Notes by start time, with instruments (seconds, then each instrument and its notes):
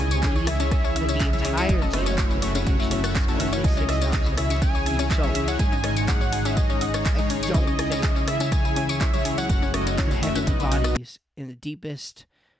Already playing: analog synth bass C#2, ambient pad C#3 E3 G#3 E4 G#4, analog synth lead G#5
0.11 supersaw synth C#3 E4 G#4 C#5, synth arpeggio sound C#6, closed hi-hat, tambourine
0.23 supersaw synth C#3 E4 G#4 C#5, synth arpeggio sound C#4, kick, clap, closed hi-hat, tambourine, high conga
0.36 synth arpeggio sound C#5, tambourine
0.47 supersaw synth C#3 E4 G#4 E5, analog synth lead E5, synth arpeggio sound G#5, cross-stick, open hi-hat
0.60 supersaw synth C#3 E4 G#4 C#5, synth arpeggio sound C#4, closed hi-hat, tambourine, high conga
0.71 supersaw synth C#3 E4 G#4 C#5, synth arpeggio sound G#4, kick, cross-stick, closed hi-hat, tambourine
0.84 synth arpeggio sound C#4, tambourine
0.96 supersaw synth C#3 E4 G#4 E5, synth arpeggio sound E5, open hi-hat, high conga
1.09 supersaw synth C#3 E4 G#4 C#5, synth arpeggio sound C#4, closed hi-hat, tambourine
1.20 synth arpeggio sound G#4, kick, clap, closed hi-hat, tambourine
1.33 supersaw synth C#3 E4 G#4 C#5, synth arpeggio sound E4, closed hi-hat, tambourine, low conga
1.45 synth arpeggio sound C#4, open hi-hat, high conga
1.57 supersaw synth F#3 E4 G#4 C#5, synth arpeggio sound C#6, closed hi-hat, tambourine
1.69 analog synth bass F#1, ambient pad C#3 F#3 A3 F#4, supersaw synth A3 C#4 E4 F#4 C#5, synth arpeggio sound C#4, analog synth lead D#5, kick, closed hi-hat, tambourine
1.82 synth arpeggio sound A4, tambourine, high conga, low conga
1.93 supersaw synth A3 C#4 E4 F#4 D#5, analog synth lead C#5, synth arpeggio sound E5, cross-stick, open hi-hat
2.06 supersaw synth A3 C#4 E4 F#4 C#5, synth arpeggio sound C#4, closed hi-hat, tambourine
2.18 supersaw synth A3 C#4 E4 F#4 C#5, synth arpeggio sound F#4, kick, clap, closed hi-hat, tambourine, high conga
2.31 synth arpeggio sound C#4, tambourine
2.42 supersaw synth A3 C#4 E4 F#4 E5, synth arpeggio sound C#5, open hi-hat
2.55 supersaw synth A3 C#4 E4 F#4 C#5, synth arpeggio sound C#4, closed hi-hat, tambourine, high conga
2.67 supersaw synth A3 C#4 E4 F#4 C#5, synth arpeggio sound F#4, kick, closed hi-hat, tambourine
2.79 synth arpeggio sound E4, tambourine
2.91 supersaw synth A3 C#4 E4 F#4 E5, synth arpeggio sound C#4, open hi-hat, high conga
3.04 supersaw synth A3 C#4 E4 F#4 C#5, synth arpeggio sound F#5, cross-stick, closed hi-hat, tambourine
3.15 synth arpeggio sound C#4, kick, clap, closed hi-hat, tambourine
3.28 supersaw synth A3 C#4 E4 F#4 C#5, synth arpeggio sound A4, closed hi-hat, tambourine
3.40 synth arpeggio sound E5, open hi-hat, high conga
3.53 supersaw synth A3 C#4 E4 F#4 C#5, synth arpeggio sound C#4, closed hi-hat, tambourine
3.64 analog synth bass C#2, ambient pad C#3 E3 G#3 G#4, supersaw synth C#3 E4 G#4 C#5, synth arpeggio sound G#4, analog synth lead D#5, kick, closed hi-hat, tambourine
3.77 synth arpeggio sound C#4, tambourine, high conga, low conga
3.89 supersaw synth C#3 E4 G#4 D#5, synth arpeggio sound E5, cross-stick, open hi-hat
4.01 supersaw synth C#3 E4 G#4 C#5, synth arpeggio sound C#4, closed hi-hat, tambourine
4.13 supersaw synth C#3 E4 G#4 C#5, synth arpeggio sound G#4, kick, clap, closed hi-hat, tambourine, high conga
4.26 synth arpeggio sound E4, tambourine
4.37 supersaw synth C#3 E4 G#4 E5, synth arpeggio sound C#4, analog synth lead E5, cross-stick, open hi-hat
4.50 supersaw synth C#3 E4 G#4 C#5, synth arpeggio sound C#6, closed hi-hat, tambourine, high conga
4.62 supersaw synth C#3 E4 G#4 C#5, synth arpeggio sound C#4, analog synth lead G#5, kick, cross-stick, closed hi-hat, tambourine
4.75 synth arpeggio sound C#5, tambourine
4.86 supersaw synth C#3 E4 G#4 E5, synth arpeggio sound G#5, open hi-hat, high conga
4.99 supersaw synth C#3 E4 G#4 C#5, synth arpeggio sound C#4, closed hi-hat, tambourine
5.11 synth arpeggio sound G#4, analog synth lead E5, kick, clap, closed hi-hat, tambourine
5.23 supersaw synth C#3 E4 G#4 C#5, synth arpeggio sound C#4, closed hi-hat, tambourine, low conga
5.35 synth arpeggio sound E5, open hi-hat, high conga
5.48 synth arpeggio sound C#4, supersaw synth E4 G#4 C#5, analog synth lead F#5, closed hi-hat, tambourine
5.59 analog synth bass G#1, ambient pad C#3 D#3 D#4 G#4, supersaw synth G#3 D#4 G#4 C#5, synth arpeggio sound G#4, analog synth lead G#5, kick, closed hi-hat, tambourine
5.72 synth arpeggio sound D#4, tambourine, high conga, low conga
5.84 supersaw synth G#3 D#4 G#4 D#5, synth arpeggio sound C#4, cross-stick, open hi-hat
5.96 supersaw synth G#3 D#4 G#4 C#5, synth arpeggio sound C#6, closed hi-hat, tambourine
6.08 supersaw synth G#3 D#4 G#4 C#5, synth arpeggio sound C#4, analog synth lead F#5, kick, clap, closed hi-hat, tambourine, high conga
6.21 synth arpeggio sound C#5, tambourine
6.32 supersaw synth G#3 D#4 G#4 F#5, synth arpeggio sound G#5, open hi-hat
6.45 supersaw synth G#3 D#4 G#4 C#5, synth arpeggio sound C#4, analog synth lead E5, closed hi-hat, tambourine, high conga
6.57 supersaw synth G#3 D#4 G#4 C#5, synth arpeggio sound G#4, analog synth lead D#5, kick, closed hi-hat, tambourine
6.70 synth arpeggio sound C#4, tambourine
6.81 supersaw synth G#3 D#4 G#4 F#5, synth arpeggio sound D#5, open hi-hat, high conga
6.94 supersaw synth G#3 D#4 G#4 C#5, synth arpeggio sound C#4, cross-stick, closed hi-hat, tambourine
7.06 synth arpeggio sound G#4, kick, clap, closed hi-hat, tambourine
7.18 supersaw synth G#3 D#4 G#4 C#5, synth arpeggio sound D#4, closed hi-hat, tambourine
7.30 synth arpeggio sound C#4, open hi-hat, high conga
7.43 supersaw synth D#4 G#4 C#5, synth arpeggio sound C#6, closed hi-hat, tambourine
7.54 analog synth bass C#2, supersaw synth C#3 E4 G#4 C#5, ambient pad E3 E4, synth arpeggio sound C#4, analog synth lead D#5, kick, closed hi-hat, tambourine
7.67 synth arpeggio sound C#5, tambourine, high conga, low conga
7.79 supersaw synth C#3 E4 G#4 D#5, synth arpeggio sound G#5, cross-stick, open hi-hat
7.92 supersaw synth C#3 E4 G#4 C#5, synth arpeggio sound C#4, closed hi-hat, tambourine
8.03 supersaw synth C#3 E4 G#4 C#5, synth arpeggio sound G#4, kick, clap, closed hi-hat, tambourine, high conga
8.16 synth arpeggio sound C#4, tambourine
8.28 supersaw synth C#3 E4 G#4 E5, synth arpeggio sound E5, analog synth lead E5, cross-stick, open hi-hat
8.40 supersaw synth C#3 E4 G#4 C#5, synth arpeggio sound C#4, closed hi-hat, tambourine, high conga
8.52 supersaw synth C#3 E4 G#4 C#5, synth arpeggio sound G#4, analog synth lead G#5, kick, cross-stick, closed hi-hat, tambourine
8.65 synth arpeggio sound E4, tambourine
8.76 supersaw synth C#3 E4 G#4 E5, synth arpeggio sound C#4, open hi-hat, high conga
8.89 supersaw synth C#3 E4 G#4 C#5, synth arpeggio sound C#6, closed hi-hat, tambourine
9.01 synth arpeggio sound C#4, analog synth lead E5, kick, clap, closed hi-hat, tambourine
9.14 supersaw synth C#3 E4 G#4 C#5, synth arpeggio sound C#5, closed hi-hat, tambourine, low conga
9.25 synth arpeggio sound G#5, open hi-hat, high conga
9.38 supersaw synth F#3 E4 G#4 C#5, synth arpeggio sound C#4, analog synth lead F#5, closed hi-hat, tambourine
9.49 analog synth bass F#1, ambient pad F#3 A3 F#4, supersaw synth A3 C#4 E4 F#4 C#5, synth arpeggio sound F#4, kick, closed hi-hat, tambourine
9.62 synth arpeggio sound C#4, tambourine, high conga, low conga
9.74 supersaw synth A3 C#4 E4 F#4 D#5, synth arpeggio sound C#5, analog synth lead D#5, cross-stick, open hi-hat
9.87 supersaw synth A3 C#4 E4 F#4 C#5, synth arpeggio sound C#4, closed hi-hat, tambourine
9.98 supersaw synth A3 C#4 E4 F#4 C#5, synth arpeggio sound F#4, analog synth lead C#5, kick, clap, closed hi-hat, tambourine, high conga
10.11 synth arpeggio sound E4, closed hi-hat, tambourine
10.23 supersaw synth A3 C#4 E4 F#4 E5, synth arpeggio sound C#4, analog synth lead E5, open hi-hat
10.35 supersaw synth A3 C#4 E4 F#4 C#5, synth arpeggio sound F#5, closed hi-hat, tambourine, high conga
10.47 analog synth bass B1, ambient pad B2 D#3 D#4 F#4, supersaw synth B2 D#4 F#4 B4, synth arpeggio sound B3, analog synth lead D#5, kick, closed hi-hat, tambourine
10.60 synth arpeggio sound B4, closed hi-hat, tambourine
10.71 supersaw synth B2 D#4 F#4 D#5, synth arpeggio sound F#5, open hi-hat, high conga
10.84 supersaw synth B2 D#4 F#4 B4, synth arpeggio sound D#5, cross-stick, closed hi-hat, tambourine